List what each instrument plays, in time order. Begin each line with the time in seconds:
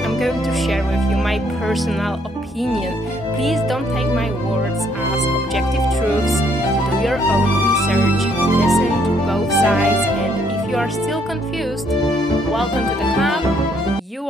Already playing: double bass section G1, violin section B4
0.00 cello section D3, viola section D4 F4, violin section D5
0.14 viola section B3 G4
0.28 double bass section C2, cello section E3, viola section C4 E4, violin section C5 E5
0.56 violin section D5
0.85 cello section G3, viola section C4 E4, violin section E5 G5
1.15 violin section C5
1.43 double bass section E2, cello section G#3, viola section B3 E4, violin section B4 G#5
2.04 viola section E4
2.34 viola section D4
2.63 double bass section A1, cello section A2, viola section A3 E4, violin section A5
2.78 viola section C4 A4
2.92 viola section A3 E4
3.08 viola section C4 A4, violin section F5
3.21 double bass section A1, cello section A2, viola section A3 E4, violin section C5 E5
3.36 viola section C4 A4
3.51 viola section A3 E4
3.64 viola section C4 A4
3.78 double bass section B1, cello section B2, viola section B3 E4, violin section B4 D5
3.92 viola section G#3 D4
4.07 viola section B3 E4
4.21 viola section G#3 D4
4.36 double bass section A1, cello section A2, viola section C4 E4, violin section C5
4.50 viola section A3 C4
4.65 viola section C4 E4, violin section F5
4.78 viola section A3 C4, violin section A5
4.93 double bass section C2, cello section C3, viola section E3 E4, violin section C6
5.06 viola section G3 G4
5.20 viola section E3 E4
5.34 viola section G3 G4
5.47 double bass section C2, cello section C3, viola section E3 E4, violin section G5
5.62 viola section G3 G4
5.76 viola section E3 E4
5.92 viola section G3 G4, violin section E5
6.05 double bass section D2, cello section D3, viola section D4 G4, violin section D5 F5
6.19 viola section B3 F4
6.33 viola section D4 G4
6.46 viola section B3 F4
6.61 double bass section C2, cello section C3, viola section G3 E4, violin section E5 G5
6.75 viola section C4 G4
6.80 violin section B5
6.90 viola section G3 E4, violin section A5
7.03 viola section C4 G4
7.17 double bass section G1, cello section G2, viola section G3 E4, violin section G4 A#5
7.32 viola section A#3 G4
7.46 viola section G3 E4, violin section D6
7.60 viola section A#3 G4
7.75 double bass section G1, cello section G2, viola section G3 E4, violin section E6
7.89 viola section A#3 G4
8.04 viola section G3 E4
8.17 viola section A#3 G4
8.32 double bass section F1, cello section F2, viola section F3 D4, violin section D6
8.47 viola section A3 F4, violin section C6
8.61 viola section F3 D4, violin section A#5
8.75 viola section A3 F4
8.90 double bass section F1, cello section F2, viola section F3 D4, violin section A4 A5
9.04 viola section A3 F4
9.18 viola section F3 D4, violin section D5
9.32 viola section A3 F4
9.46 double bass section G1, cello section G2, viola section G3 D4, violin section G5
9.60 viola section A#3 G4
9.64 violin section E5
9.74 viola section G3 D4, violin section F5
9.90 viola section A#3 G4
10.06 double bass section G1, cello section G2, viola section G3 E4, violin section C5 E5
10.14 violin section F5
10.20 viola section A#3 G4, violin section E5
10.32 viola section G3 E4, violin section F5
10.37 violin section A#4 E5
10.50 viola section A#3 G4
10.65 double bass section A1, cello section A2, viola section A3 F4, violin section A4
10.80 viola section D4 A4
10.94 viola section A3 F4
11.10 viola section D4 A4
11.24 double bass section A1, cello section A2, viola section A3 E4
11.39 viola section C#4 A4
11.56 viola section A3 E4
11.70 viola section C#4 A4
11.85 double bass section D2, cello section D3, viola section A3 F4, violin section D4 D5
12.01 double bass section D2, viola section D3
12.29 double bass section D2, viola section A3
12.43 double bass section C2, viola section E3 E4
12.58 double bass section C2, cello section F3, viola section G3, violin section F4 F5
12.71 double bass section C2, cello section G3, viola section C4, violin section G4 G5
12.85 double bass section C2, viola section E3
12.99 double bass section C#2, viola section G3, cello section A3, violin section A4 A5
13.14 double bass section C#2, viola section C#3, cello section G3, violin section G4 G5
13.28 cello section F3, violin section F4 F5
13.42 double bass section C#2, cello section E3, viola section G3, violin section E4 E5
13.57 double bass section C#2, viola section C#3
13.71 double bass section C#2, viola section E3, cello section F3, violin section F4
13.75 violin section F5
13.85 double bass section C#2, viola section G3, cello section G3, violin section G4 G5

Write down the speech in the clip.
I'm going to share with you my personal opinion. Please don't take my words as objective truths. Do your own research, listen to both sides, and if you are still confused, welcome to the club. You